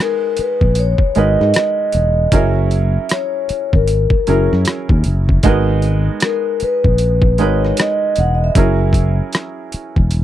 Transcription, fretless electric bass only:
0.39 muted fretless electric bass stroke soft
0.62 0.94 A#1 medium
1.17 1.36 G#1 medium
1.41 1.52 G#2 medium
1.95 2.26 E1 medium
2.33 2.96 F#1 medium
3.50 muted fretless electric bass stroke soft
3.74 4.05 G#1 medium
4.28 4.47 F#1 medium
4.53 4.64 F#2 medium
4.90 5.02 D#2 medium
5.06 5.37 F#1 medium
5.44 6.08 G#1 medium
6.62 muted fretless electric bass stroke soft
6.85 7.41 A#1 medium
7.41 7.72 G#1 medium
8.18 8.49 E1 medium
8.56 9.20 F#1 medium
9.74 muted fretless electric bass stroke soft
9.97 10.23 E1 medium

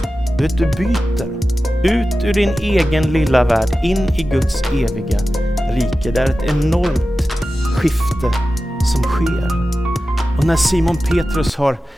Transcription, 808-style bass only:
0.03 0.37 A#1 loud
0.39 0.71 A#1 loud
0.73 1.17 A#1 loud
1.42 2.53 A#1 loud
2.57 2.94 A#1 loud
2.93 3.03 C2 loud
3.03 3.26 A#1 loud
3.27 3.49 A#1 loud
3.50 3.72 A#1 loud
3.73 4.07 F1 loud
4.08 4.33 F1 loud
4.31 4.41 F2 loud
4.42 4.67 F1 loud
4.65 4.79 G#1 loud
4.77 4.88 F1 loud
5.11 5.89 F1 loud
5.93 6.25 F1 loud
6.27 6.63 F1 loud
6.62 6.72 C2 loud
6.73 6.95 F1 loud
6.96 7.18 F1 loud
7.19 7.41 F1 loud
7.42 7.76 A#1 loud
7.77 8.10 A#1 loud
8.11 8.55 A#1 loud
8.80 9.92 A#1 loud
9.96 10.33 A#1 loud
10.31 10.41 C2 loud
10.42 10.64 A#1 loud
10.65 10.87 A#1 loud
10.88 11.10 A#1 loud
11.11 11.45 F1 loud
11.47 11.50 F1 loud

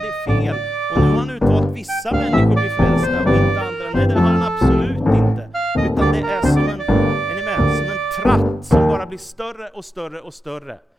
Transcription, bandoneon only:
0.00 0.25 D#5 medium
0.29 0.39 D5 medium
0.52 1.16 D5 medium
1.89 1.99 G5 medium
2.13 2.33 F5 medium
2.33 2.43 E5 medium
2.56 3.03 D5 medium
3.03 3.24 C5 medium
3.26 3.61 D5 medium
3.61 3.92 A#4 medium
3.94 4.04 C5 medium
4.15 4.80 A4 medium
5.54 5.75 F5 medium
5.77 5.87 D#5 medium
6.01 6.10 D5 medium
6.23 6.43 A#4 medium
6.45 6.50 C5 medium
6.56 6.66 D5 medium
6.67 6.72 D#5 medium
6.79 8.23 D5 medium

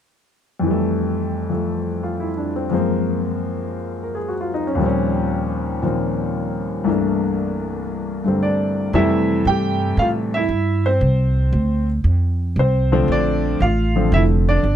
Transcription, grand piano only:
0.60 2.69 F2 soft
0.60 2.71 E3 soft
0.67 2.73 G3 soft
0.67 1.51 A3 medium
1.50 2.69 F3 soft
1.50 2.72 A3 soft
2.03 2.30 F4 soft
2.20 2.52 E4 soft
2.38 2.64 D4 soft
2.56 2.73 C4 soft
2.69 4.78 F#2 soft
2.69 4.78 F3 soft
2.69 4.79 G#3 soft
2.69 4.80 A#3 soft
2.74 4.80 C4 soft
4.03 4.18 A#4 soft
4.15 4.33 G#4 soft
4.28 4.52 F#4 soft
4.41 4.63 F4 soft
4.54 4.70 D#4 soft
4.67 4.84 C#4 soft
4.75 6.85 D#2 medium
4.75 5.81 A#2 soft
4.79 5.82 F3 soft
4.79 6.88 G3 soft
4.83 5.84 C4 soft
4.83 6.90 C#4 medium
5.82 6.86 A#2 soft
5.82 6.87 D#3 soft
5.82 6.87 F3 soft
5.82 6.87 A#3 soft
5.82 6.88 C4 soft
6.84 8.93 C2 soft
6.84 8.23 G2 soft
6.84 8.93 E3 soft
6.84 8.25 A3 soft
6.84 8.95 A#3 soft
6.89 8.44 D4 soft
8.24 8.94 G2 soft
8.24 8.94 D3 soft
8.24 8.93 G3 soft
8.24 8.94 A3 soft
8.24 8.96 C4 soft
8.43 8.92 D4 soft
8.43 8.96 D5 medium
8.94 10.39 C3 medium
8.94 10.40 E3 medium
8.94 10.40 G3 medium
8.94 10.40 A3 medium
8.94 9.44 E4 medium
8.94 9.43 E5 medium
9.47 9.96 G4 medium
9.47 10.00 G5 medium
9.99 10.09 F4 medium
9.99 10.07 F5 medium
10.34 10.83 E4 medium
10.34 10.87 E5 medium
10.86 11.86 C4 medium
10.86 11.85 C5 medium
12.59 12.91 C4 medium
12.59 13.07 C5 medium
12.92 13.58 D3 medium
12.92 13.58 F3 medium
12.92 13.58 A3 medium
12.92 13.58 C4 medium
13.12 13.59 D4 medium
13.12 13.64 D5 medium
13.62 14.11 F4 medium
13.62 14.15 F5 medium
13.95 14.61 D3 medium
13.95 14.61 F3 medium
13.95 14.61 A3 soft
13.95 14.62 C4 medium
14.14 14.23 E4 medium
14.14 14.21 E5 medium
14.49 14.76 D4 medium
14.49 14.76 D5 medium

